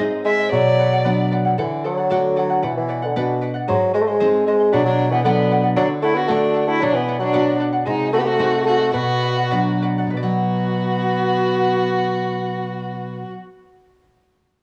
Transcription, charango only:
0.00 0.24 G#4 medium
0.00 0.24 C5 medium
0.00 0.25 D#5 loud
0.25 0.39 G#4 medium
0.25 0.39 C5 medium
0.25 0.38 D#5 medium
0.39 0.53 C5 soft
0.39 0.52 D#5 soft
0.53 0.77 B4 medium
0.53 0.78 D5 medium
0.53 0.79 F#5 medium
0.79 0.92 B4 medium
0.79 0.92 D5 medium
0.79 0.92 F#5 medium
0.93 1.04 D5 soft
0.93 1.05 F#5 medium
1.05 1.30 B4 medium
1.05 1.31 D5 medium
1.05 1.31 F#5 medium
1.32 1.45 B4 medium
1.32 1.45 D5 medium
1.32 1.44 F#5 medium
1.45 1.58 D5 soft
1.45 1.58 F#5 medium
1.58 1.83 A4 medium
1.58 1.84 D5 medium
1.58 1.85 F#5 medium
1.84 1.97 A4 medium
1.84 1.98 D5 medium
1.84 1.96 F#5 medium
1.98 2.10 D5 soft
1.98 2.10 F#5 soft
2.10 2.35 A4 medium
2.10 2.36 D5 medium
2.10 2.36 F#5 medium
2.36 2.50 A4 medium
2.36 2.50 D5 medium
2.36 2.49 F#5 medium
2.50 2.62 D5 soft
2.50 2.62 F#5 medium
2.62 2.87 B4 medium
2.62 2.88 D5 medium
2.62 2.89 F#5 medium
2.88 3.02 B4 medium
2.88 3.02 D5 medium
2.88 3.01 F#5 medium
3.02 3.15 D5 soft
3.02 3.15 F#5 medium
3.16 3.40 B4 medium
3.16 3.40 D5 medium
3.16 3.42 F#5 medium
3.41 3.55 B4 medium
3.41 3.54 D5 medium
3.41 3.53 F#5 medium
3.54 3.68 D5 soft
3.54 3.67 F#5 medium
3.68 3.92 G#4 medium
3.68 3.93 C5 medium
3.68 3.94 D#5 medium
3.94 4.07 G#4 medium
3.94 4.07 C5 medium
3.94 4.06 D#5 medium
4.07 4.19 C5 soft
4.07 4.20 D#5 soft
4.20 4.45 G#4 medium
4.20 4.47 C5 medium
4.20 4.47 D#5 medium
4.46 4.60 G#4 medium
4.46 4.60 C5 medium
4.46 4.59 D#5 medium
4.60 4.73 C5 soft
4.60 4.72 D#5 soft
4.72 4.97 B4 medium
4.72 4.98 D5 medium
4.72 4.98 F#5 medium
4.98 5.12 B4 medium
4.98 5.12 D5 medium
4.98 5.11 F#5 medium
5.12 5.24 D5 soft
5.12 5.25 F#5 soft
5.24 5.50 B4 medium
5.24 5.50 D5 medium
5.24 5.51 F#5 medium
5.51 5.64 B4 medium
5.51 5.64 D5 medium
5.51 5.62 F#5 medium
5.63 5.76 D5 soft
5.63 5.76 F#5 soft
5.76 6.01 A4 medium
5.76 6.01 D5 medium
5.76 6.02 F#5 medium
6.02 6.16 A4 medium
6.02 6.15 D5 medium
6.02 6.14 F#5 medium
6.15 6.28 D5 soft
6.15 6.27 F#5 soft
6.28 6.53 A4 medium
6.28 6.54 D5 medium
6.28 6.54 F#5 medium
6.54 6.68 A4 medium
6.54 6.69 D5 medium
6.54 6.67 F#5 medium
6.68 6.80 D5 soft
6.68 6.81 F#5 soft
6.81 7.07 B4 medium
6.81 7.07 D5 medium
6.81 7.08 F#5 medium
7.08 7.21 B4 medium
7.08 7.21 D5 medium
7.08 7.19 F#5 medium
7.20 7.33 D5 soft
7.20 7.33 F#5 medium
7.33 7.58 B4 medium
7.33 7.59 D5 medium
7.33 7.60 F#5 loud
7.59 7.73 B4 medium
7.59 7.72 D5 medium
7.59 7.71 F#5 medium
7.72 7.86 D5 soft
7.72 7.86 F#5 medium
7.85 8.11 G#4 medium
7.85 8.12 C5 medium
7.85 8.12 D#5 medium
8.12 8.26 G#4 medium
8.12 8.26 C5 medium
8.12 8.25 D#5 medium
8.26 8.38 C5 soft
8.26 8.39 D#5 soft
8.39 8.65 G#4 medium
8.39 8.67 C5 medium
8.39 8.67 D#5 medium
8.67 8.80 G#4 medium
8.67 8.79 C5 medium
8.67 8.78 D#5 medium
8.79 8.93 C5 soft
8.79 8.93 D#5 soft
8.93 9.21 B4 medium
8.93 9.21 D5 medium
8.93 9.22 F#5 medium
9.22 9.37 B4 medium
9.22 9.37 D5 medium
9.22 9.35 F#5 medium
9.36 9.50 D5 soft
9.36 9.51 F#5 soft
9.51 9.81 B4 medium
9.51 9.81 D5 medium
9.51 9.82 F#5 medium
9.82 9.98 B4 medium
9.82 9.98 D5 medium
9.82 9.97 F#5 medium
9.98 10.10 D5 soft
9.98 10.14 F#5 medium
10.10 13.60 B4 medium
10.17 13.67 D5 medium
10.23 13.73 F#5 medium

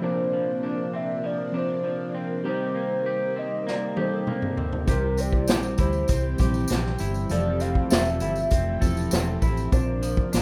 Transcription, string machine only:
0.00 9.68 C3 medium
0.00 2.42 F3 medium
0.00 4.84 A#3 medium
0.00 2.43 D4 medium
2.45 7.26 G3 medium
2.45 4.85 D#4 medium
4.88 7.28 E3 medium
4.88 9.68 G4 medium
7.30 9.70 A3 medium
9.72 10.41 C3 medium
9.72 10.41 A#3 medium
9.72 10.41 D4 medium

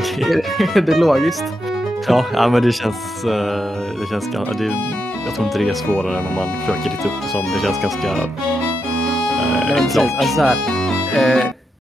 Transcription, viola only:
0.22 0.30 A#4 loud
0.45 0.67 C#5 loud
0.68 0.76 E5 loud
0.91 0.99 D#5 loud
1.13 1.36 C#5 medium
1.36 1.44 D#4 loud
1.60 1.85 F#4 medium
1.83 2.06 G#4 medium
2.07 2.32 B4 medium
2.30 2.45 G#4 medium
2.43 2.56 F#4 medium
2.55 2.77 E4 medium
2.78 3.28 E4 medium
3.27 3.74 D#4 medium
4.21 4.29 B3 medium
4.45 4.53 B3 medium
4.69 4.77 B3 medium
4.91 4.99 B3 medium
5.14 5.22 A#3 medium
5.36 5.44 A#3 medium
5.60 5.68 B3 medium
5.83 5.91 B3 medium
6.07 6.15 B3 medium
6.30 6.38 B3 medium
6.52 6.60 B3 medium
6.76 6.84 B3 medium
6.99 7.07 C#4 medium
7.23 7.31 C#4 medium
7.46 7.54 C#4 medium
7.69 7.77 C#4 medium
7.91 7.99 C4 medium
8.15 8.23 C4 medium
8.37 8.45 C#4 medium
8.59 8.67 C#4 medium
8.83 8.91 C#4 medium
9.06 9.14 C#4 medium
9.30 9.38 C#4 medium
9.53 9.61 C#4 medium
9.76 9.84 B3 loud
9.98 10.06 B3 medium
10.21 10.29 B3 medium
10.43 10.51 B3 medium
10.67 10.75 A#3 loud
10.89 10.97 A#3 medium
11.11 11.19 A3 medium
11.35 11.43 A3 medium

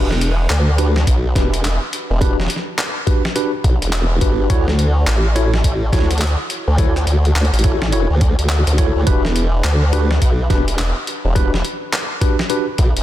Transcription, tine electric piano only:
0.78 0.93 D4 medium
0.78 0.93 F#4 medium
0.78 0.93 G4 medium
0.78 0.93 B4 loud
1.35 1.50 D4 medium
1.35 1.50 F#4 medium
1.35 1.50 G4 medium
1.35 1.50 B4 loud
2.21 2.36 D4 loud
2.21 2.36 F#4 medium
2.21 2.36 G4 medium
2.21 2.36 B4 loud
3.07 3.22 D4 medium
3.07 3.22 F#4 medium
3.07 3.22 G4 medium
3.07 3.22 B4 medium
3.35 3.51 D4 medium
3.35 3.50 F#4 medium
3.35 3.50 G4 medium
3.35 3.50 B4 medium
4.21 4.47 D4 medium
4.21 4.47 F#4 medium
4.21 4.47 G4 medium
4.21 4.47 B4 medium
4.50 4.65 E4 medium
4.50 4.65 F#4 medium
4.50 4.65 A4 medium
4.50 4.65 C#5 loud
5.35 5.50 E4 medium
5.35 5.50 F#4 medium
5.35 5.50 A4 medium
5.35 5.50 C#5 medium
5.93 6.08 E4 medium
5.93 6.08 F#4 medium
5.93 6.08 A4 medium
5.93 6.08 C#5 medium
6.78 6.93 E4 medium
6.78 6.93 F#4 medium
6.78 6.93 A4 medium
6.78 6.93 C#5 loud
7.64 7.79 E4 medium
7.64 7.79 F#4 medium
7.64 7.79 A4 medium
7.64 7.79 C#5 medium
7.93 8.08 E4 medium
7.93 8.08 F#4 medium
7.93 8.08 A4 medium
7.93 8.08 C#5 medium
8.79 9.05 E4 medium
8.79 9.05 F#4 medium
8.79 9.05 A4 medium
8.79 9.05 C#5 medium
9.07 9.22 D4 medium
9.07 9.22 F#4 medium
9.07 9.22 G4 medium
9.07 9.22 B4 loud
9.93 10.08 D4 medium
9.93 10.08 F#4 medium
9.93 10.08 G4 medium
9.93 10.08 B4 loud
10.50 10.65 D4 medium
10.50 10.65 F#4 medium
10.50 10.65 G4 medium
10.50 10.65 B4 loud
11.35 11.50 D4 medium
11.35 11.50 F#4 medium
11.35 11.50 G4 medium
11.35 11.50 B4 loud
12.21 12.36 D4 medium
12.21 12.36 F#4 medium
12.21 12.36 G4 medium
12.21 12.36 B4 medium
12.50 12.65 D4 medium
12.50 12.65 F#4 medium
12.50 12.65 G4 medium
12.50 12.65 B4 medium

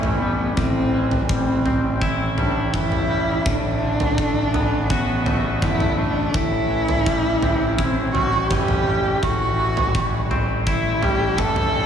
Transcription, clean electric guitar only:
0.00 0.93 E3 soft
0.00 0.21 G3 soft
0.00 0.94 E4 medium
0.22 1.28 G3 medium
0.58 2.38 A2 medium
0.94 2.72 E3 medium
1.30 2.37 G3 soft
1.65 3.46 C4 soft
2.02 3.46 E4 medium
2.38 3.09 G3 soft
2.74 3.46 E3 soft
3.10 3.46 G3 medium
3.46 5.26 A2 medium
3.82 5.61 D3 medium
4.18 5.25 A3 soft
4.54 6.34 B3 medium
4.90 6.34 F#4 medium
5.26 5.97 A3 medium
5.62 6.34 D3 medium
5.98 6.34 A3 medium
6.34 8.15 A2 medium
6.71 8.51 E3 soft
7.06 8.14 G3 soft
7.43 10.30 C4 medium
7.79 10.66 E4 medium
8.15 8.87 G3 soft
8.51 9.59 E3 medium
8.87 9.26 G3 soft
9.23 11.03 A2 medium
9.59 11.37 E3 soft
9.95 11.01 G3 soft
10.31 11.86 C4 medium
10.67 11.86 E4 medium
11.03 11.73 G3 soft
11.39 11.86 E3 medium
11.74 11.86 G3 soft

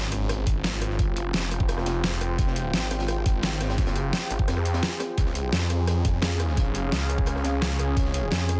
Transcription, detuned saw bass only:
0.00 0.91 G#1 loud
0.91 1.19 G1 loud
1.19 1.33 F#1 loud
1.34 1.85 F1 loud
1.86 2.20 F1 loud
2.21 2.37 F1 loud
2.39 2.72 F1 loud
2.74 3.71 G#1 loud
3.71 3.99 G1 loud
3.99 4.12 F#1 loud
4.30 4.47 G#1 medium
4.48 4.81 F2 loud
5.18 5.51 C#2 loud
5.53 6.91 F2 loud
6.92 7.43 C#2 loud
7.44 7.78 C#2 loud
7.79 7.95 C#2 medium
7.97 8.30 C#2 loud
8.32 8.60 F2 loud

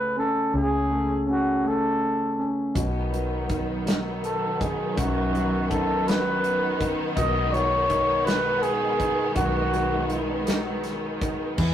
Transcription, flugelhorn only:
0.00 0.16 B4 medium
0.19 0.52 A4 medium
0.56 1.25 G#4 medium
1.30 1.69 F#4 medium
1.68 2.50 A4 medium
4.25 4.62 A4 medium
4.61 5.00 G#4 medium
4.98 5.71 F#4 medium
5.70 6.09 A4 medium
6.08 6.90 B4 medium
7.16 7.54 D#5 medium
7.53 8.27 C#5 loud
8.25 8.64 B4 medium
8.62 9.34 G#4 medium
9.35 10.42 F#4 medium

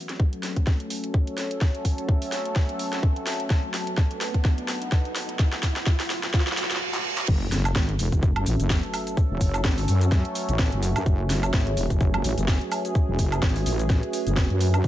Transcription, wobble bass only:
7.28 7.74 F#1 medium
7.75 7.97 G#1 medium
7.99 8.10 E1 loud
8.12 8.45 F#1 medium
8.46 8.58 A1 loud
8.60 8.81 F#1 loud
9.31 9.39 E1 loud
9.41 9.63 F#1 loud
9.64 9.86 G#1 medium
9.88 10.23 F#2 medium
10.49 10.70 A1 loud
10.72 10.94 F#1 loud
10.96 11.05 F#2 loud
11.06 11.52 F#1 loud
11.53 11.75 G#1 medium
11.77 11.88 E1 loud
11.90 12.23 F#1 loud
12.24 12.35 A1 loud
12.38 12.59 F#1 loud
13.08 13.17 E1 loud
13.19 13.41 F#1 loud
13.42 13.64 G#1 medium
13.66 14.01 A1 loud
14.27 14.48 F#1 loud
14.50 14.82 F#2 loud
14.84 14.87 E1 loud

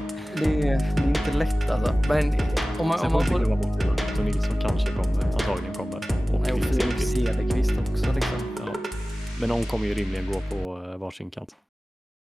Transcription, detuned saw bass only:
0.45 0.99 G#1 loud
0.97 1.32 B1 loud
1.33 1.49 F#1 medium
1.50 2.41 G#1 loud
2.39 2.73 B1 loud
3.10 3.26 G#1 medium
3.27 3.82 G#1 loud
3.80 4.15 B1 loud
4.15 4.32 F#1 medium
4.34 5.23 G#1 loud
5.21 5.56 B1 loud
6.09 6.64 G#1 loud
6.62 6.97 B1 loud
6.98 7.14 F#1 medium
7.15 8.05 G#1 loud
8.03 8.38 B1 loud
8.92 10.65 G#1 medium

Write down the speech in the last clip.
Det, är- det är inte lätt alltså. Men om man, Sen får man inte får... glömma bort att Victor Nilsson kanske kommer, antagligen kommer. Och Nej, och Filip. Cederqvist också liksom. Ja. Men de kommer ju rimligen gå på eh, varsin kant.